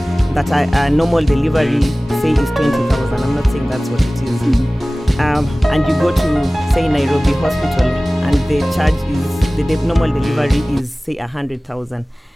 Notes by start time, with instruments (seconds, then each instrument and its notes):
Already playing: tine electric piano F3 C4 D#4 G4 G#4, string section F3 G#3 C4 D#4, grand piano F4
0.06 fingered electric bass F2
0.19 fingered electric bass F1, kick, closed hi-hat, tambourine
0.46 fingered electric bass F2, tine electric piano F3 C4 D#4 G#4, open hi-hat
0.73 fingered electric bass G#1, kick, snare, closed hi-hat, tambourine
1.01 fingered electric bass A1, open hi-hat, tambourine
1.27 fingered electric bass A#1, tine electric piano A#2 A#3 C#4 G#4, string section G#3 A#3 C#4, kick, closed hi-hat
1.55 fingered electric bass A#2, open hi-hat, tambourine
1.81 fingered electric bass A#1, kick, snare, closed hi-hat, tambourine
2.09 fingered electric bass A#2, grand piano G#4, open hi-hat, tambourine
2.23 fingered electric bass A#2
2.36 fingered electric bass A#1, grand piano A#4, kick, closed hi-hat, tambourine
2.56 grand piano C#5
2.62 tine electric piano A#2 A#3 C#4 G4, fingered electric bass A#2, open hi-hat, tambourine
2.73 grand piano C5
2.90 fingered electric bass G#1, grand piano A#4, kick, snare, closed hi-hat, tambourine
3.03 grand piano A#4
3.11 grand piano G#4
3.17 fingered electric bass A1, open hi-hat, tambourine
3.44 fingered electric bass A#1, tine electric piano A#2 A#3 C4 G#4, kick, closed hi-hat, tambourine
3.52 tine electric piano C#4
3.72 fingered electric bass A#2, open hi-hat, tambourine
3.98 fingered electric bass A#1, kick, snare, closed hi-hat, tambourine
4.26 fingered electric bass A#2, open hi-hat, tambourine
4.41 fingered electric bass A#2, snare
4.53 fingered electric bass A#1, kick, closed hi-hat, tambourine
4.80 fingered electric bass A#2, tine electric piano A#2 A#3 C#4 G#4, open hi-hat, tambourine
5.08 fingered electric bass D#1, kick, snare, closed hi-hat, tambourine
5.35 fingered electric bass E1, open hi-hat, tambourine
5.62 fingered electric bass F1, string section F3 C4 D#4 G#4, tine electric piano F3 C4 D#4 G#4, grand piano D#5, kick, closed hi-hat, tambourine
5.84 grand piano D#5
5.89 fingered electric bass F2, open hi-hat, tambourine
6.00 grand piano C5
6.16 fingered electric bass F1, grand piano D#5, kick, snare, closed hi-hat, tambourine
6.36 grand piano F5
6.43 fingered electric bass F2, open hi-hat, tambourine
6.54 grand piano G#5
6.59 fingered electric bass F2, snare
6.70 fingered electric bass F1, grand piano F5, kick, closed hi-hat, tambourine
6.91 grand piano F5
6.97 fingered electric bass F2, tine electric piano F3 C4 D#4 G#4, open hi-hat, tambourine
7.07 grand piano G#5
7.24 fingered electric bass D#1, grand piano C5, kick, snare, closed hi-hat, tambourine
7.44 grand piano D#5
7.52 fingered electric bass E1, open hi-hat, tambourine
7.63 grand piano F5
7.79 fingered electric bass F1, tine electric piano F3 C4 D#4 G4, grand piano D#5, kick, closed hi-hat
7.87 tine electric piano G#4
8.06 fingered electric bass F2, open hi-hat, tambourine
8.32 fingered electric bass F1, kick, snare, closed hi-hat, tambourine
8.60 fingered electric bass F2, grand piano C5, open hi-hat, tambourine
8.75 fingered electric bass F2
8.87 fingered electric bass F1, kick, closed hi-hat, tambourine
9.14 fingered electric bass F2, tine electric piano F3 C4 D#4 G4, open hi-hat
9.22 tine electric piano G#4
9.42 fingered electric bass G#1, tine electric piano G#5, kick, snare, closed hi-hat, tambourine
9.69 fingered electric bass A1, tine electric piano D#5, open hi-hat, tambourine
9.95 fingered electric bass A#1, tine electric piano A#2 A#3 C#4 G#4, string section G#3 A#3 C#4, kick, closed hi-hat
10.22 fingered electric bass A#2, open hi-hat, tambourine
10.50 fingered electric bass A#1, kick, snare, closed hi-hat, tambourine
10.77 fingered electric bass A#2, open hi-hat, tambourine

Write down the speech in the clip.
that a, a normal delivery say is 20,000 I'm not saying that's what it is. Um, and you go to say Nairobi hospital and the charge is the de- normal delivery is say 100,000